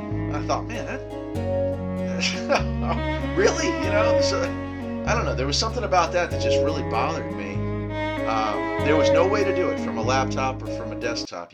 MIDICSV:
0, 0, Header, 1, 4, 480
1, 0, Start_track
1, 0, Tempo, 619835
1, 1048, Time_signature, 4, 2, 24, 8
1, 8714, End_track
2, 0, Start_track
2, 0, Title_t, "Twelve-string acoustic guitar"
2, 0, Program_c, 0, 25
2, 0, Note_on_c, 0, 52, 36
2, 0, Note_on_c, 0, 61, 34
2, 0, Note_on_c, 0, 63, 42
2, 0, Note_on_c, 0, 68, 39
2, 558, Note_off_c, 0, 52, 0
2, 567, Note_off_c, 0, 68, 0
2, 567, Note_on_c, 0, 52, 53
2, 569, Note_off_c, 0, 61, 0
2, 570, Note_off_c, 0, 63, 0
2, 572, Note_on_c, 0, 61, 50
2, 578, Note_on_c, 0, 63, 60
2, 580, Note_on_c, 0, 68, 72
2, 843, Note_off_c, 0, 68, 0
2, 851, Note_off_c, 0, 52, 0
2, 851, Note_off_c, 0, 63, 0
2, 852, Note_on_c, 0, 68, 52
2, 853, Note_off_c, 0, 61, 0
2, 860, Note_on_c, 0, 63, 52
2, 865, Note_on_c, 0, 61, 46
2, 872, Note_on_c, 0, 52, 44
2, 1043, Note_off_c, 0, 61, 0
2, 1044, Note_on_c, 0, 42, 72
2, 1044, Note_on_c, 0, 49, 70
2, 1047, Note_off_c, 0, 52, 0
2, 1048, Note_off_c, 0, 68, 0
2, 1049, Note_off_c, 0, 63, 0
2, 1050, Note_on_c, 0, 54, 76
2, 1050, Note_on_c, 0, 58, 80
2, 1052, Note_on_c, 0, 61, 81
2, 1054, Note_on_c, 0, 66, 80
2, 1323, Note_off_c, 0, 66, 0
2, 1328, Note_off_c, 0, 42, 0
2, 1329, Note_off_c, 0, 49, 0
2, 1329, Note_off_c, 0, 61, 0
2, 1332, Note_off_c, 0, 54, 0
2, 1332, Note_off_c, 0, 58, 0
2, 1333, Note_on_c, 0, 66, 45
2, 1338, Note_on_c, 0, 61, 47
2, 1344, Note_on_c, 0, 58, 37
2, 1348, Note_on_c, 0, 54, 35
2, 1513, Note_off_c, 0, 54, 0
2, 1519, Note_off_c, 0, 58, 0
2, 1522, Note_on_c, 0, 54, 48
2, 1527, Note_off_c, 0, 61, 0
2, 1528, Note_off_c, 0, 66, 0
2, 1528, Note_on_c, 0, 58, 51
2, 1536, Note_on_c, 0, 61, 60
2, 1541, Note_on_c, 0, 66, 58
2, 1799, Note_off_c, 0, 66, 0
2, 1803, Note_off_c, 0, 61, 0
2, 1807, Note_off_c, 0, 54, 0
2, 1808, Note_on_c, 0, 66, 42
2, 1809, Note_off_c, 0, 58, 0
2, 1812, Note_on_c, 0, 61, 39
2, 1818, Note_on_c, 0, 58, 38
2, 1823, Note_on_c, 0, 54, 39
2, 2474, Note_off_c, 0, 54, 0
2, 2482, Note_off_c, 0, 58, 0
2, 2483, Note_on_c, 0, 54, 50
2, 2485, Note_off_c, 0, 66, 0
2, 2492, Note_on_c, 0, 58, 47
2, 2493, Note_off_c, 0, 61, 0
2, 2497, Note_on_c, 0, 61, 49
2, 2503, Note_on_c, 0, 66, 56
2, 2766, Note_off_c, 0, 66, 0
2, 2768, Note_off_c, 0, 54, 0
2, 2769, Note_off_c, 0, 61, 0
2, 2772, Note_off_c, 0, 58, 0
2, 2775, Note_on_c, 0, 66, 48
2, 2778, Note_on_c, 0, 61, 43
2, 2783, Note_on_c, 0, 58, 41
2, 2788, Note_on_c, 0, 54, 37
2, 2964, Note_off_c, 0, 54, 0
2, 2966, Note_off_c, 0, 58, 0
2, 2969, Note_off_c, 0, 66, 0
2, 2969, Note_on_c, 0, 42, 67
2, 2970, Note_off_c, 0, 61, 0
2, 2971, Note_on_c, 0, 49, 67
2, 2974, Note_on_c, 0, 54, 69
2, 2975, Note_on_c, 0, 58, 66
2, 2979, Note_on_c, 0, 66, 66
2, 2981, Note_on_c, 0, 61, 69
2, 3241, Note_off_c, 0, 66, 0
2, 3247, Note_off_c, 0, 61, 0
2, 3250, Note_off_c, 0, 42, 0
2, 3251, Note_on_c, 0, 66, 42
2, 3252, Note_off_c, 0, 49, 0
2, 3253, Note_off_c, 0, 54, 0
2, 3254, Note_off_c, 0, 58, 0
2, 3257, Note_on_c, 0, 61, 40
2, 3262, Note_on_c, 0, 58, 38
2, 3269, Note_on_c, 0, 54, 37
2, 3435, Note_off_c, 0, 54, 0
2, 3443, Note_off_c, 0, 58, 0
2, 3444, Note_on_c, 0, 54, 49
2, 3447, Note_off_c, 0, 66, 0
2, 3448, Note_off_c, 0, 61, 0
2, 3452, Note_on_c, 0, 58, 58
2, 3457, Note_on_c, 0, 61, 53
2, 3464, Note_on_c, 0, 66, 61
2, 3721, Note_off_c, 0, 66, 0
2, 3726, Note_off_c, 0, 61, 0
2, 3728, Note_off_c, 0, 54, 0
2, 3730, Note_on_c, 0, 66, 45
2, 3732, Note_off_c, 0, 58, 0
2, 3736, Note_on_c, 0, 61, 40
2, 3742, Note_on_c, 0, 58, 37
2, 3744, Note_on_c, 0, 54, 36
2, 4399, Note_off_c, 0, 54, 0
2, 4403, Note_off_c, 0, 58, 0
2, 4407, Note_off_c, 0, 66, 0
2, 4408, Note_on_c, 0, 54, 54
2, 4412, Note_on_c, 0, 58, 54
2, 4416, Note_off_c, 0, 61, 0
2, 4419, Note_on_c, 0, 61, 61
2, 4423, Note_on_c, 0, 66, 54
2, 4683, Note_off_c, 0, 66, 0
2, 4690, Note_off_c, 0, 54, 0
2, 4690, Note_off_c, 0, 61, 0
2, 4692, Note_on_c, 0, 66, 50
2, 4693, Note_off_c, 0, 58, 0
2, 4699, Note_on_c, 0, 61, 46
2, 4701, Note_on_c, 0, 58, 50
2, 4708, Note_on_c, 0, 54, 40
2, 4879, Note_off_c, 0, 61, 0
2, 4883, Note_on_c, 0, 42, 70
2, 4885, Note_off_c, 0, 54, 0
2, 4886, Note_off_c, 0, 58, 0
2, 4886, Note_on_c, 0, 49, 75
2, 4888, Note_off_c, 0, 66, 0
2, 4888, Note_on_c, 0, 52, 85
2, 4889, Note_on_c, 0, 61, 76
2, 4892, Note_on_c, 0, 68, 77
2, 4893, Note_on_c, 0, 63, 75
2, 5163, Note_off_c, 0, 68, 0
2, 5168, Note_off_c, 0, 42, 0
2, 5168, Note_off_c, 0, 63, 0
2, 5170, Note_off_c, 0, 49, 0
2, 5171, Note_off_c, 0, 52, 0
2, 5171, Note_off_c, 0, 61, 0
2, 5172, Note_on_c, 0, 68, 48
2, 5177, Note_on_c, 0, 63, 43
2, 5185, Note_on_c, 0, 61, 43
2, 5189, Note_on_c, 0, 52, 41
2, 5361, Note_off_c, 0, 52, 0
2, 5366, Note_off_c, 0, 61, 0
2, 5368, Note_off_c, 0, 68, 0
2, 5371, Note_off_c, 0, 63, 0
2, 5371, Note_on_c, 0, 52, 47
2, 5375, Note_on_c, 0, 61, 54
2, 5381, Note_on_c, 0, 63, 60
2, 5385, Note_on_c, 0, 68, 59
2, 5645, Note_off_c, 0, 68, 0
2, 5652, Note_off_c, 0, 52, 0
2, 5652, Note_off_c, 0, 63, 0
2, 5654, Note_on_c, 0, 68, 44
2, 5655, Note_off_c, 0, 61, 0
2, 5661, Note_on_c, 0, 63, 40
2, 5664, Note_on_c, 0, 61, 42
2, 5669, Note_on_c, 0, 52, 36
2, 6321, Note_off_c, 0, 52, 0
2, 6329, Note_off_c, 0, 63, 0
2, 6330, Note_on_c, 0, 52, 46
2, 6331, Note_off_c, 0, 68, 0
2, 6334, Note_off_c, 0, 61, 0
2, 6337, Note_on_c, 0, 61, 59
2, 6338, Note_on_c, 0, 63, 60
2, 6346, Note_on_c, 0, 68, 54
2, 6602, Note_off_c, 0, 68, 0
2, 6611, Note_on_c, 0, 68, 53
2, 6613, Note_off_c, 0, 52, 0
2, 6617, Note_off_c, 0, 61, 0
2, 6617, Note_off_c, 0, 63, 0
2, 6624, Note_on_c, 0, 61, 42
2, 6629, Note_on_c, 0, 52, 42
2, 6806, Note_off_c, 0, 52, 0
2, 6809, Note_off_c, 0, 68, 0
2, 6810, Note_off_c, 0, 61, 0
2, 6811, Note_on_c, 0, 42, 62
2, 6812, Note_on_c, 0, 49, 68
2, 6815, Note_on_c, 0, 52, 70
2, 6819, Note_on_c, 0, 61, 68
2, 6819, Note_on_c, 0, 63, 72
2, 6824, Note_on_c, 0, 68, 79
2, 7084, Note_off_c, 0, 68, 0
2, 7089, Note_off_c, 0, 63, 0
2, 7092, Note_off_c, 0, 61, 0
2, 7093, Note_on_c, 0, 68, 49
2, 7094, Note_off_c, 0, 42, 0
2, 7095, Note_off_c, 0, 49, 0
2, 7096, Note_off_c, 0, 52, 0
2, 7099, Note_on_c, 0, 63, 37
2, 7101, Note_on_c, 0, 61, 41
2, 7110, Note_on_c, 0, 52, 38
2, 7274, Note_off_c, 0, 52, 0
2, 7282, Note_off_c, 0, 61, 0
2, 7283, Note_on_c, 0, 52, 52
2, 7287, Note_off_c, 0, 63, 0
2, 7291, Note_off_c, 0, 68, 0
2, 7292, Note_on_c, 0, 61, 56
2, 7296, Note_on_c, 0, 63, 55
2, 7302, Note_on_c, 0, 68, 63
2, 7564, Note_off_c, 0, 68, 0
2, 7570, Note_off_c, 0, 63, 0
2, 7571, Note_off_c, 0, 52, 0
2, 7573, Note_on_c, 0, 68, 49
2, 7575, Note_off_c, 0, 61, 0
2, 7579, Note_on_c, 0, 63, 44
2, 7586, Note_on_c, 0, 61, 38
2, 7589, Note_on_c, 0, 52, 36
2, 8240, Note_off_c, 0, 52, 0
2, 8249, Note_on_c, 0, 52, 57
2, 8251, Note_off_c, 0, 63, 0
2, 8252, Note_off_c, 0, 68, 0
2, 8255, Note_off_c, 0, 61, 0
2, 8258, Note_on_c, 0, 61, 64
2, 8260, Note_on_c, 0, 63, 69
2, 8265, Note_on_c, 0, 68, 57
2, 8521, Note_off_c, 0, 68, 0
2, 8526, Note_off_c, 0, 63, 0
2, 8530, Note_on_c, 0, 68, 53
2, 8532, Note_off_c, 0, 61, 0
2, 8535, Note_off_c, 0, 52, 0
2, 8536, Note_on_c, 0, 63, 51
2, 8541, Note_on_c, 0, 61, 51
2, 8545, Note_on_c, 0, 52, 45
2, 8714, Note_off_c, 0, 52, 0
2, 8714, Note_off_c, 0, 61, 0
2, 8714, Note_off_c, 0, 63, 0
2, 8714, Note_off_c, 0, 68, 0
2, 8714, End_track
3, 0, Start_track
3, 0, Title_t, "Cello"
3, 0, Program_c, 1, 42
3, 0, Note_on_c, 1, 56, 73
3, 97, Note_off_c, 1, 56, 0
3, 102, Note_on_c, 1, 52, 59
3, 359, Note_off_c, 1, 52, 0
3, 1349, Note_on_c, 1, 54, 83
3, 1817, Note_on_c, 1, 58, 79
3, 1829, Note_off_c, 1, 54, 0
3, 1999, Note_off_c, 1, 58, 0
3, 2004, Note_on_c, 1, 58, 83
3, 2297, Note_on_c, 1, 63, 96
3, 2309, Note_off_c, 1, 58, 0
3, 2488, Note_off_c, 1, 63, 0
3, 2493, Note_on_c, 1, 61, 82
3, 2763, Note_on_c, 1, 64, 91
3, 2775, Note_off_c, 1, 61, 0
3, 2957, Note_on_c, 1, 63, 87
3, 2968, Note_off_c, 1, 64, 0
3, 3248, Note_on_c, 1, 61, 81
3, 3260, Note_off_c, 1, 63, 0
3, 3720, Note_on_c, 1, 58, 79
3, 3732, Note_off_c, 1, 61, 0
3, 3922, Note_on_c, 1, 51, 67
3, 3934, Note_off_c, 1, 58, 0
3, 4207, Note_off_c, 1, 51, 0
3, 5169, Note_on_c, 1, 52, 72
3, 5646, Note_on_c, 1, 56, 77
3, 5657, Note_off_c, 1, 52, 0
3, 5846, Note_off_c, 1, 56, 0
3, 5851, Note_on_c, 1, 56, 77
3, 6113, Note_off_c, 1, 56, 0
3, 6128, Note_on_c, 1, 63, 92
3, 6324, Note_on_c, 1, 61, 90
3, 6336, Note_off_c, 1, 63, 0
3, 6548, Note_on_c, 1, 63, 68
3, 6560, Note_off_c, 1, 61, 0
3, 6597, Note_on_c, 1, 64, 85
3, 6608, Note_off_c, 1, 63, 0
3, 6798, Note_on_c, 1, 63, 87
3, 6810, Note_off_c, 1, 64, 0
3, 7077, Note_on_c, 1, 61, 93
3, 7089, Note_off_c, 1, 63, 0
3, 7569, Note_on_c, 1, 58, 87
3, 7580, Note_off_c, 1, 61, 0
3, 7769, Note_off_c, 1, 58, 0
3, 7773, Note_on_c, 1, 56, 70
3, 8037, Note_off_c, 1, 56, 0
3, 8714, End_track
4, 0, Start_track
4, 0, Title_t, "Picked electric bass"
4, 0, Program_c, 2, 34
4, 85, Note_on_c, 2, 32, 82
4, 1015, Note_off_c, 2, 32, 0
4, 1044, Note_on_c, 2, 30, 81
4, 1973, Note_off_c, 2, 30, 0
4, 2009, Note_on_c, 2, 37, 92
4, 2936, Note_off_c, 2, 37, 0
4, 2971, Note_on_c, 2, 30, 79
4, 3897, Note_off_c, 2, 30, 0
4, 3924, Note_on_c, 2, 37, 83
4, 4855, Note_off_c, 2, 37, 0
4, 4888, Note_on_c, 2, 30, 76
4, 5818, Note_off_c, 2, 30, 0
4, 5847, Note_on_c, 2, 32, 86
4, 6779, Note_off_c, 2, 32, 0
4, 6805, Note_on_c, 2, 30, 81
4, 7739, Note_off_c, 2, 30, 0
4, 7769, Note_on_c, 2, 32, 87
4, 8702, Note_off_c, 2, 32, 0
4, 8714, End_track
0, 0, End_of_file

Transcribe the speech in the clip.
And I thought, man, that really, you know, this, uh, I don't know. There was something about that that just really bothered me. Um, there was no way to do it from a laptop or from a desktop.